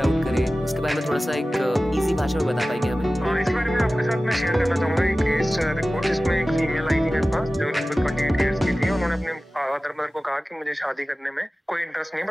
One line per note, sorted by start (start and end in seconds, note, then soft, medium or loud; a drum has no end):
0.00 0.04 D3 medium
0.00 0.26 E3 medium
0.00 1.77 G3 medium
0.00 0.47 B3 medium
0.00 0.90 D4 medium
0.00 1.71 B4 medium
0.00 1.72 D5 medium
0.00 1.72 E5 medium
0.00 1.72 D6 medium
0.04 0.27 E1 loud
0.04 0.45 D3 medium
0.04 0.21 E3 medium
0.04 0.20 E4 loud
0.04 kick loud
0.04 closed hi-hat medium
0.25 0.36 E2 loud
0.25 1.33 E3 medium
0.25 0.86 G3 medium
0.25 0.86 G4 medium
0.37 0.90 E1 loud
0.37 kick loud
0.37 closed hi-hat medium
0.47 0.88 D3 medium
0.47 closed hi-hat medium
0.68 closed hi-hat medium
0.90 1.31 D3 medium
0.90 clap loud
0.90 closed hi-hat soft
0.95 closed hi-hat medium
1.01 closed hi-hat medium
1.06 closed hi-hat medium
1.11 1.52 F#3 medium
1.11 1.76 B3 medium
1.11 1.52 F#4 medium
1.22 closed hi-hat medium
1.32 1.74 D3 medium
1.32 closed hi-hat medium
1.54 1.71 G3 medium
1.54 1.76 D4 medium
1.54 1.70 G4 medium
1.54 cross-stick medium
1.54 clap medium
1.54 closed hi-hat medium
1.75 2.17 B1 loud
1.75 2.17 D3 medium
1.75 1.92 A3 medium
1.75 1.92 A4 loud
1.75 8.57 B4 medium
1.75 5.15 F#5 medium
1.75 5.15 A5 medium
1.75 8.57 D6 medium
1.75 kick loud
1.75 closed hi-hat medium
1.97 3.04 F#3 medium
1.97 2.14 G3 medium
1.97 2.13 G4 medium
2.08 closed hi-hat medium
2.18 2.41 B1 loud
2.18 2.60 D3 medium
2.18 closed hi-hat medium
2.40 2.60 B2 medium
2.40 2.56 F#3 medium
2.40 3.47 A3 medium
2.40 2.56 F#4 medium
2.40 closed hi-hat medium
2.61 3.03 D3 medium
2.61 3.02 A3 medium
2.61 3.02 A4 medium
2.61 clap loud
2.61 closed hi-hat medium
2.82 3.44 B1 loud
2.82 3.90 B3 medium
2.82 kick medium
2.82 closed hi-hat medium
3.04 3.46 D3 loud
3.04 3.21 F#3 medium
3.04 3.20 F#4 medium
3.15 closed hi-hat medium
3.25 3.42 G3 medium
3.25 4.33 D4 medium
3.25 3.42 G4 medium
3.47 3.78 B1 loud
3.47 3.88 D3 medium
3.47 3.64 F#3 medium
3.47 3.63 F#4 loud
3.47 kick loud
3.47 closed hi-hat medium
3.68 4.76 F#3 medium
3.68 4.29 A3 medium
3.68 4.29 A4 medium
3.80 4.34 B2 loud
3.80 kick loud
3.80 closed hi-hat medium
3.90 4.31 D3 medium
3.90 closed hi-hat medium
4.11 5.18 A3 loud
4.11 closed hi-hat medium
4.33 4.45 A1 loud
4.33 4.74 D3 medium
4.33 clap loud
4.33 closed hi-hat medium
4.40 closed hi-hat medium
4.44 4.54 B2 loud
4.44 closed hi-hat soft
4.54 4.95 F#2 loud
4.54 5.18 B3 medium
4.54 4.71 B3 medium
4.54 4.70 B4 medium
4.54 kick medium
4.65 closed hi-hat medium
4.75 5.17 D3 medium
4.75 4.92 A3 medium
4.75 4.92 A4 medium
4.75 closed hi-hat medium
4.97 5.17 D2 loud
4.97 5.14 G3 medium
4.97 5.18 D4 medium
4.97 5.13 G4 medium
4.97 kick loud
4.97 closed hi-hat medium
5.18 5.60 E1 loud
5.18 5.60 D3 medium
5.18 5.35 A3 medium
5.18 5.35 A4 loud
5.18 8.58 D5 medium
5.18 8.58 E5 medium
5.18 kick loud
5.18 closed hi-hat medium
5.40 6.47 E3 medium
5.40 5.56 G3 medium
5.40 5.56 G4 medium
5.51 closed hi-hat medium
5.61 6.06 D1 loud
5.61 6.02 D3 medium
5.61 closed hi-hat medium
5.83 5.99 F#3 medium
5.83 6.90 G3 medium
5.83 5.99 F#4 medium
5.83 closed hi-hat medium
6.04 6.17 B1 loud
6.04 6.46 D3 medium
6.04 6.45 G3 medium
6.04 6.44 G4 loud
6.04 clap loud
6.04 closed hi-hat medium
6.15 6.25 D1 loud
6.25 6.87 E1 loud
6.25 7.33 B3 medium
6.25 kick medium
6.25 closed hi-hat medium
6.47 6.88 D3 medium
6.47 6.64 E3 medium
6.47 6.63 E4 medium
6.58 closed hi-hat medium
6.68 6.85 F#3 medium
6.68 7.76 D4 medium
6.68 6.85 F#4 medium
6.90 7.13 E1 loud
6.90 7.31 D3 medium
6.90 7.07 E3 medium
6.90 7.06 E4 loud
6.90 kick loud
6.90 closed hi-hat medium
7.11 7.22 E2 loud
7.11 8.18 E3 medium
7.11 7.72 G3 medium
7.11 7.72 G4 medium
7.23 7.56 E1 loud
7.23 kick loud
7.23 closed hi-hat medium
7.32 7.74 D3 medium
7.32 closed hi-hat medium
7.54 7.65 B2 loud
7.54 closed hi-hat medium
7.76 8.17 D3 medium
7.76 clap loud
7.76 closed hi-hat soft
7.81 closed hi-hat medium
7.87 closed hi-hat medium
7.92 closed hi-hat medium
7.97 8.28 E1 loud
7.97 8.38 F#3 medium
7.97 8.60 B3 medium
7.97 8.37 F#4 medium
7.97 kick medium
8.08 closed hi-hat medium
8.18 8.60 D3 medium
8.18 closed hi-hat medium
8.30 8.39 E1 loud
8.30 kick loud
8.40 8.60 E1 loud
8.40 8.56 G3 medium
8.40 8.61 D4 medium
8.40 8.56 G4 medium
8.40 kick loud
8.40 cross-stick medium
8.40 clap medium
8.40 closed hi-hat medium
8.61 8.74 B1 loud
8.61 8.81 B2 medium
8.61 8.74 D3 medium
8.61 8.74 F#3 medium
8.61 8.74 A3 medium
8.61 8.74 B3 loud
8.61 8.81 B3 medium
8.61 8.81 A4 medium
8.61 8.81 D5 medium
8.61 kick loud
8.61 snare medium
8.83 9.23 B1 loud
8.83 9.03 D3 medium
8.83 9.03 F#3 medium
8.83 9.03 A3 medium
8.83 9.03 B3 loud
8.83 kick loud
8.83 crash medium